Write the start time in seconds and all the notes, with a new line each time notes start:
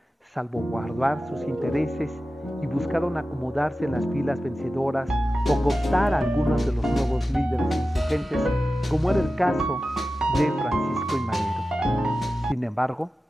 0.55 F2 D#3 A#3 F4
1.13 G#5
1.22 F5
1.30 F3 C4 F4 D#5
1.42 C5
1.50 A#4
1.60 D#2 G#4
1.67 D#3
1.71 C#4 F#4
2.43 F#3 D#4 F#4
2.76 D#2 D#3
2.83 C#4
2.88 F#4
3.80 D#3 C4 D#4
3.89 F2 F3
3.96 A3 D#4
4.57 F3 C4
5.08 A#1 G#5, brush sweep
5.35 A#5
5.45 C#3 G#3 C4 D#4 G#5, snare, hi-hat pedal
5.69 F5, snare, ride
5.83 C#3 G#3 C4 D#4, hi-hat pedal
6.07 D#5
6.21 A#1 D5, brush sweep
6.45 D3 G#3 A#3 F4
6.58 snare
6.83 D3 G#3 A#3 F4 F5, kick
6.96 snare, hi-hat pedal
7.21 snare
7.34 D#2 F#5, brush sweep
7.59 D#3 F#3 C#4 F4 G#5
7.71 F#5, snare, hi-hat pedal
7.95 D#5, kick, ride
8.09 hi-hat pedal
8.21 F2
8.33 C2 C#3 A3 B3 D#4 C#5
8.45 B1 B4, brush sweep
8.83 snare, hi-hat pedal
9.07 C#3 A3 B3 D#4 D#5
9.21 D2
9.45 C#3 F3 C4 D#4
9.59 C#2 C#6, brush sweep
9.83 D#6
9.96 C#6, snare, hi-hat pedal
10.21 A#5
10.33 C3 C#3 F3 C4 D#4, snare, hi-hat pedal
10.58 G#5
10.71 F2 C#3 F3 A3 D#4 C6, brush sweep
10.96 C#6
11.08 C6, snare, hi-hat pedal
11.32 A5, snare, ride
11.71 F5
11.79 F#5 G#5
11.84 A#1 C#3 G#3 C4 D#4, brush sweep
11.98 A5
12.05 A#5
12.21 snare, hi-hat pedal
12.44 G#5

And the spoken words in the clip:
salvaguardar sus intereses y buscaron acomodarse en las filas vencedoras o cooptar a algunos de los nuevos líderes insurgentes como era el caso de Francisco y Madero. Sin embargo,